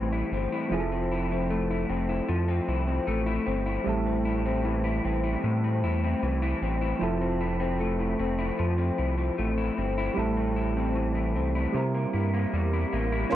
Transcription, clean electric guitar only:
Already playing: A2 E3 A3 C4 E4
0.13 E4
0.33 C4
0.52 E4
0.72 F3
0.92 C4
1.12 E4
1.31 C4
1.50 A3
1.71 E4
1.89 C4
2.09 E4
2.28 F3
2.48 C4
2.68 E4
2.87 C4
3.07 A3
3.26 E4
3.46 C4
3.66 E4
3.86 A2
4.06 C4
4.25 E4
4.46 C4
4.64 E3
4.84 E4
5.04 C4
5.24 E4
5.43 A2
5.64 C4
5.84 E4
6.04 C4
6.23 E3
6.42 E4
6.63 C4
6.81 E4
7.01 F3
7.21 C4
7.40 E4
7.60 C4
7.80 A3
7.99 E4
8.19 C4
8.39 E4
8.59 F3
8.78 C4
8.98 E4
9.18 C4
9.38 A3
9.58 E4
9.78 C4
9.98 E4
10.17 A2
10.37 C4
10.56 E4
10.77 C4
10.95 E3
11.15 E4
11.36 C4
11.55 E4
11.74 C3
11.95 A#3
12.13 E4
12.34 A#3
12.54 G3
12.73 E4
12.93 A#3
13.12 E4

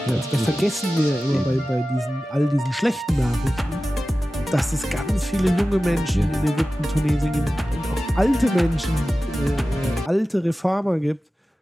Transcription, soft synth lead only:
Already playing: D#5
0.09 D5
0.59 F5
0.97 D#5
1.09 D5
1.58 F5
1.97 D#5
2.09 D5
2.58 A#5
3.08 G5
3.83 D5
5.09 D5
5.47 F5
5.59 G5
5.97 G5
6.47 D#5
6.59 D5
7.09 F5
7.47 A5
7.59 A#5
7.97 A#5
8.47 G5
8.59 F5
9.09 D5
9.47 F5
9.59 D#5
9.84 D5

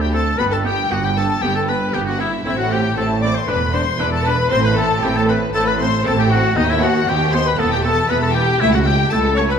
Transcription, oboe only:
0.01 G4
0.14 A4
0.39 B4
0.53 A4
0.65 G4
0.92 F#4
1.04 G4
1.17 A4
1.42 G4
1.55 A4
1.69 B4
1.94 G4
2.06 F#4
2.20 E4
2.45 E4
2.58 F#4
2.72 G4
2.97 A4
3.22 D5
3.35 C5
3.48 B4
3.74 C5
3.99 B4
4.12 A4
4.26 B4
4.52 C5
4.65 B4
4.78 A4
5.03 G4
5.16 A4
5.29 B4
5.55 A4
5.67 B4
5.81 C5
6.07 A4
6.19 G4
6.31 F#4
6.57 D#4
6.70 E4
6.83 F#4
7.08 G4
7.34 C5
7.47 B4
7.59 A4
7.73 G4
7.85 A4
8.10 B4
8.22 A4
8.35 G4
8.60 E4
8.75 F#4
8.86 G4
9.13 A4
9.37 C#5
9.51 B4

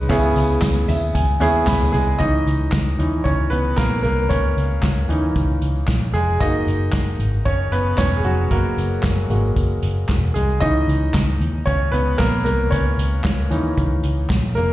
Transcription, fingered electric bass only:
0.10 C#2
0.36 C#2
0.62 C#2
0.88 D#2
1.15 C#2
1.41 D#2
1.67 C#2
1.93 C2
2.20 C#2
2.46 C#2
2.73 C#2
2.99 D#2
3.26 C#2
3.52 C#2
3.78 A#1
4.04 C2
4.31 C#2
4.57 C#2
4.83 C#2
5.09 D#2
5.36 C#2
5.62 C#2
5.88 A#1
6.14 F1
6.41 F#1
6.67 F#1
6.93 F#1
7.19 G#1
7.46 F#1
7.72 F#1
7.98 E1
8.24 F1
8.51 F#1
8.77 F#1
9.04 F#1
9.30 G#1
9.56 F#1
9.83 F#1
10.09 E1
10.35 C2
10.62 C#2
10.88 C#2
11.14 C#2
11.40 D#2
11.67 C#2
11.93 C#2
12.19 A#1
12.46 C2
12.72 C#2
12.98 C#2
13.25 C#2
13.51 D#2
13.78 C#2
14.04 C#2
14.30 A#1
14.56 F1

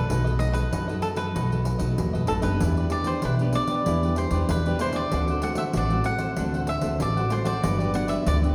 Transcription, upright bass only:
0.10 B1
0.72 F#2
1.36 B1
1.81 B1
1.98 D#2
2.15 B1
2.29 A1
2.44 F#1
2.62 E2
3.24 B1
3.87 E2
4.31 E2
4.50 E2
5.13 D2
5.75 A1
6.38 D2
6.83 D2
7.01 A1
7.64 G1
8.27 D2

